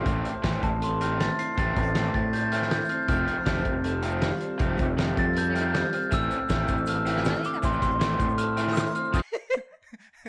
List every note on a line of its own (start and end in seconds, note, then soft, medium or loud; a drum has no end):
0.04 0.22 A1 medium
0.04 1.00 A2 medium
0.04 0.30 E3 medium
0.04 0.30 A3 medium
0.04 0.30 C4 medium
0.04 kick loud
0.04 closed hi-hat medium
0.25 0.62 C4 medium
0.25 closed hi-hat medium
0.43 0.60 A1 medium
0.43 0.68 E3 medium
0.43 0.68 A3 medium
0.43 1.20 A3 medium
0.43 0.68 C4 medium
0.43 kick medium
0.43 snare loud
0.43 closed hi-hat medium
0.62 1.27 A1 medium
0.62 1.39 C4 medium
0.62 0.81 A5 medium
0.62 kick medium
0.62 closed hi-hat medium
0.81 2.33 A4 medium
0.81 1.01 C6 medium
0.81 closed hi-hat medium
1.01 1.26 E3 medium
1.01 1.25 A3 medium
1.01 1.25 C4 medium
1.01 1.96 E4 medium
1.01 1.20 F6 medium
1.01 closed hi-hat medium
1.20 1.95 A3 medium
1.20 1.38 A6 medium
1.20 snare loud
1.20 closed hi-hat medium
1.39 1.76 C4 medium
1.39 1.57 C7 medium
1.39 closed hi-hat medium
1.58 1.74 A1 medium
1.58 2.53 A2 medium
1.58 1.82 E3 medium
1.58 1.83 A3 medium
1.58 1.83 C4 loud
1.58 1.95 A6 medium
1.58 kick loud
1.58 closed hi-hat medium
1.76 2.09 A1 medium
1.76 2.14 C4 medium
1.76 kick medium
1.76 closed hi-hat medium
1.95 2.20 E3 medium
1.95 2.72 A3 medium
1.95 2.20 A3 loud
1.95 2.21 C4 loud
1.95 snare loud
1.95 closed hi-hat medium
2.14 2.79 A2 medium
2.14 2.91 C4 medium
2.14 2.33 A6 loud
2.14 kick medium
2.14 closed hi-hat medium
2.33 3.50 A4 medium
2.33 2.52 G6 medium
2.33 closed hi-hat medium
2.52 2.78 E3 medium
2.52 2.77 A3 medium
2.52 2.77 C4 loud
2.52 3.10 E4 medium
2.52 2.71 F6 medium
2.52 closed hi-hat medium
2.62 snare soft
2.71 3.47 A3 medium
2.71 2.90 G6 medium
2.71 snare loud
2.71 closed hi-hat medium
2.89 3.27 C4 medium
2.89 3.07 F6 medium
2.89 closed hi-hat medium
3.08 3.25 F1 loud
3.08 4.04 F3 medium
3.08 3.34 F3 medium
3.08 3.34 A3 medium
3.08 3.34 C4 loud
3.08 3.46 F6 loud
3.08 kick loud
3.08 closed hi-hat medium
3.27 3.65 C4 medium
3.27 closed hi-hat medium
3.46 3.63 F1 medium
3.46 3.71 F3 medium
3.46 4.22 G3 medium
3.46 3.72 A3 medium
3.46 3.72 C4 loud
3.46 kick medium
3.46 snare loud
3.46 closed hi-hat medium
3.65 4.31 F1 medium
3.65 4.41 C4 medium
3.65 kick medium
3.65 closed hi-hat medium
3.84 5.00 A4 medium
3.84 closed hi-hat loud
4.03 4.28 F3 medium
4.03 4.28 A3 medium
4.03 4.28 C4 medium
4.03 4.99 F4 medium
4.03 closed hi-hat medium
4.22 4.96 G3 medium
4.22 snare loud
4.22 closed hi-hat medium
4.41 4.78 C4 medium
4.41 closed hi-hat medium
4.58 4.77 F1 medium
4.58 4.84 F3 medium
4.58 5.55 F3 medium
4.58 4.85 A3 medium
4.58 4.85 C4 medium
4.58 kick loud
4.58 closed hi-hat medium
4.79 5.12 F1 medium
4.79 5.16 C4 medium
4.79 kick medium
4.79 closed hi-hat medium
4.97 5.23 F3 medium
4.97 5.73 G3 medium
4.97 5.23 A3 loud
4.97 5.23 C4 loud
4.97 snare loud
4.97 closed hi-hat medium
5.16 5.82 F2 medium
5.16 5.92 C4 medium
5.16 5.37 A6 loud
5.16 kick medium
5.16 closed hi-hat medium
5.36 6.88 A4 medium
5.36 5.56 G6 medium
5.36 closed hi-hat medium
5.54 5.80 F3 medium
5.54 5.80 A3 medium
5.54 5.79 C4 medium
5.54 6.12 F4 medium
5.54 5.74 F6 medium
5.54 closed hi-hat medium
5.74 6.12 G3 medium
5.74 5.93 G6 medium
5.74 snare loud
5.74 closed hi-hat medium
5.92 6.30 C4 medium
5.92 6.12 F6 medium
5.92 closed hi-hat medium
6.11 6.28 A1 loud
6.11 7.07 A2 medium
6.11 6.36 E3 medium
6.11 6.37 A3 medium
6.11 6.37 C4 loud
6.11 6.50 E6 loud
6.11 kick loud
6.11 closed hi-hat medium
6.11 shaker medium
6.21 shaker soft
6.31 6.69 C4 medium
6.31 closed hi-hat medium
6.31 shaker medium
6.49 6.66 A1 medium
6.49 6.74 E3 medium
6.49 6.74 A3 medium
6.49 7.25 A3 medium
6.49 6.75 C4 loud
6.49 kick medium
6.49 snare loud
6.49 closed hi-hat medium
6.49 shaker medium
6.68 7.34 A1 medium
6.68 7.45 C4 medium
6.68 kick medium
6.68 closed hi-hat medium
6.68 shaker medium
6.78 shaker soft
6.86 8.39 A4 medium
6.86 7.44 F6 loud
6.86 closed hi-hat medium
6.86 shaker medium
7.06 7.31 E3 medium
7.06 7.31 A3 medium
7.06 7.31 C4 medium
7.06 8.01 E4 medium
7.06 closed hi-hat medium
7.06 shaker medium
7.17 snare soft
7.25 8.02 A3 medium
7.25 snare loud
7.25 closed hi-hat medium
7.25 shaker loud
7.35 shaker soft
7.44 7.82 C4 medium
7.44 7.64 D6 medium
7.44 closed hi-hat medium
7.44 shaker medium
7.54 shaker soft
7.63 7.80 A1 loud
7.63 8.58 A2 medium
7.63 7.88 E3 medium
7.63 7.88 A3 loud
7.63 7.88 C4 medium
7.63 7.81 C6 medium
7.63 kick loud
7.63 closed hi-hat medium
7.63 shaker loud
7.73 shaker soft
7.82 8.14 A1 medium
7.82 8.20 C4 medium
7.82 8.19 C6 loud
7.82 kick medium
7.82 closed hi-hat medium
7.82 shaker medium
8.00 8.25 E3 medium
8.00 8.26 A3 medium
8.00 8.77 A3 medium
8.00 8.26 C4 loud
8.00 snare loud
8.00 closed hi-hat medium
8.00 shaker medium
8.19 8.84 A2 medium
8.19 8.95 C4 medium
8.19 kick medium
8.19 closed hi-hat medium
8.19 shaker medium
8.29 shaker soft
8.38 9.22 A4 medium
8.38 8.93 F6 loud
8.38 closed hi-hat medium
8.38 shaker loud
8.57 8.83 E3 medium
8.57 8.82 A3 medium
8.57 8.82 C4 loud
8.57 9.14 E4 medium
8.57 closed hi-hat medium
8.57 shaker medium
8.67 snare soft
8.76 9.22 A3 medium
8.76 snare loud
8.76 closed hi-hat medium
8.76 shaker loud
8.86 shaker soft
8.95 9.22 C4 medium
8.95 9.14 F6 loud
8.95 closed hi-hat medium
8.95 shaker medium
9.05 shaker soft
9.13 9.22 F1 loud
9.13 9.22 F3 medium
9.13 9.22 A3 medium
9.13 9.22 C4 loud
9.13 9.22 D#6 medium
9.13 kick loud
9.13 closed hi-hat medium
9.13 shaker loud